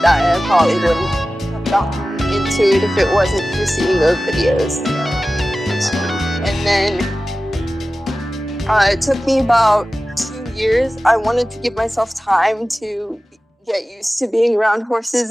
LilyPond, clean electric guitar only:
\new Staff \with { instrumentName = "Clean electric guitar" } { \time 4/4 \key a \major \tempo 4 = 113 <a, e a cis' e'>8 <a cis' e'>8 <e a cis' e'>8 <a cis' e'>4. <a, e a cis' e'>8 <a cis' e'>8 | <fis, cis fis a cis' fis'>8 <fis a cis' fis'>8 <fis a cis' fis'>8 <fis a cis' fis'>4. <fis, cis fis a cis' fis'>8 <fis a cis' fis'>8 | <d a d' fis'>8 <a d' fis'>8 <d a d' fis'>8 <a d' fis'>4. <d a d' fis'>8 <a d' fis'>8 | <e, e>4 <g, g>4 <e, e>4 <d d'>4 |
<g, g>8 <e, e>4 <a, a>4 <d d'>4 <e, e>8 | <e, e>4 <g, g>4 <e, e>4 <d d'>4 | <g, g>8 <d d'>4. <d d'>8 <e, e>8 <a, a>4 | }